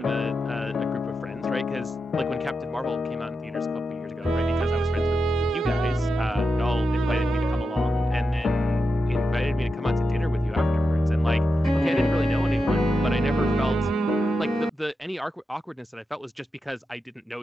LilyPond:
<<
  \new Staff \with { instrumentName = "Grand piano" } { \time 3/4 \key gis \minor \tempo 4 = 86 << { r2. | r2. | r2. | r4. cis''8 dis''16 fis''16 gis''8 |
r2. | r2. | r2. | } \\ { <gis cis' e' cis''>4 <gis cis' e' cis''>4 <gis cis' e' cis''>4 | <ais dis' g' dis''>4 <ais dis' g' dis''>4 <ais dis' g' dis''>4 | <b e' gis' dis''>4 <b e' gis' dis''>4 <b e' gis' dis''>4 | <b fis' ais' dis''>4 <b fis' ais' dis''>4 <b fis' ais' fis''>4 |
<gis eis' ais' d''>4 <gis eis' ais' d''>4 <gis eis' ais' eis''>4 | <g dis' ais' cis''>4 <g dis' ais' cis''>4 <g dis' ais' cis''>4 | <gis dis' fis' b'>4 <gis dis' fis' gis'>4 <gis dis' fis' b'>4 | } >> }
  \new Staff \with { instrumentName = "Grand piano" } { \clef bass \time 3/4 \key gis \minor <cis, cis>2. | <dis, dis>2. | <e, e>2. | <b,, b,>2. |
<ais,, ais,>2. | <dis, dis>2. | <gis,, gis,>2. | }
  \new Staff \with { instrumentName = "Viola" } { \time 3/4 \key gis \minor r2. | r2. | e'8 gis'8 gis'4 fis'8 e'8 | dis'2~ dis'8 r8 |
r2. | r2. | gis2. | }
  \new Staff \with { instrumentName = "Felt piano" } { \time 3/4 \key gis \minor r2. | r2. | r2. | r2. |
r2. | r2. | fis8 dis'8 <dis' gis'>8 b8 dis'4 | }
  \new Staff \with { instrumentName = "Cello" } { \time 3/4 \key gis \minor r2. | r2. | r2. | r2. |
r2. | r4. cis'4. | b8 ais4 gis8 gis8 ais8 | }
  \new Staff \with { instrumentName = "Fingered electric bass" } { \clef bass \time 3/4 \key gis \minor r2. | r2. | e,,2 ais,,4 | b,,2 b,,4 |
ais,,2 ais,,4 | dis,2 a,,4 | gis,,2 r4 | }
>>